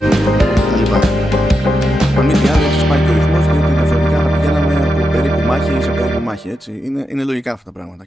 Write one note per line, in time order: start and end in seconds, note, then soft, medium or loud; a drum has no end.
0.00 0.54 D#3 medium
0.00 0.55 G#3 medium
0.00 0.54 A#3 medium
0.00 0.55 C4 medium
0.00 0.41 D#4 medium
0.00 0.54 G4 medium
0.00 0.55 G4 medium
0.00 0.10 C5 medium
0.00 0.39 C5 loud
0.12 0.36 G#1 loud
0.12 snare loud
0.12 clap loud
0.12 ride medium
0.12 tambourine loud
0.25 0.48 G#3 medium
0.25 0.48 C4 medium
0.25 0.49 D#4 medium
0.25 0.49 G4 medium
0.25 0.49 C5 medium
0.40 0.55 A1 medium
0.40 1.97 F4 medium
0.40 1.98 G#4 medium
0.40 1.97 D5 loud
0.40 kick loud
0.40 ride medium
0.40 tambourine medium
0.56 0.96 A#1 loud
0.56 1.29 A#2 medium
0.56 2.51 D3 medium
0.56 0.85 G#3 medium
0.56 2.51 G#3 medium
0.56 2.51 A#3 medium
0.56 0.85 C4 medium
0.56 2.51 C4 medium
0.56 0.86 D4 medium
0.56 0.86 G4 medium
0.56 0.86 A#4 medium
0.56 2.51 G5 medium
0.56 kick loud
0.56 ride medium
0.56 tambourine medium
0.86 ride medium
0.86 tambourine medium
0.94 1.18 G#3 loud
0.94 1.18 C4 medium
0.94 1.18 D4 medium
0.94 1.19 G4 medium
0.94 1.19 C5 loud
1.03 1.44 G#1 loud
1.03 kick medium
1.03 snare loud
1.03 clap loud
1.03 ride medium
1.03 tambourine medium
1.31 1.51 G#3 medium
1.31 1.51 C4 medium
1.31 1.51 D4 medium
1.31 1.51 G4 medium
1.31 1.52 C5 medium
1.31 ride medium
1.31 tambourine medium
1.50 1.94 C2 medium
1.50 kick loud
1.50 ride medium
1.50 tambourine medium
1.65 1.97 G#3 medium
1.65 1.98 C4 medium
1.65 1.98 D4 medium
1.65 1.98 G4 medium
1.65 1.98 C5 loud
1.81 ride medium
1.81 tambourine medium
2.01 2.29 C#2 loud
2.01 snare medium
2.01 clap loud
2.01 tambourine loud
2.16 2.44 G#3 loud
2.16 2.44 C4 medium
2.16 2.44 D4 medium
2.16 2.45 G4 medium
2.16 2.45 C5 medium
2.34 2.52 D2 medium
2.34 snare medium
2.34 tambourine medium
2.44 snare loud
2.51 6.16 D#2 medium
2.51 6.12 F3 medium
2.51 6.15 D4 medium
2.51 kick loud
2.51 clap medium
2.51 crash medium
2.55 6.17 D#2 loud
2.55 6.17 D#3 medium
2.55 6.18 G3 medium
2.55 6.18 D#4 medium
2.55 6.18 F4 medium
2.55 6.20 G4 loud
2.55 6.18 D5 medium
2.55 6.16 G5 medium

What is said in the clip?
και, και τα λοιπά. Αν μη τι άλλο, έτσι σπάει και ο ρυθμός, διότι διαφορετικά θα πηγαίναμε από περίπου μάχη σε περίπου μάχη. Έτσι. Είναι, είναι λογικά αυτά τα πράγματα.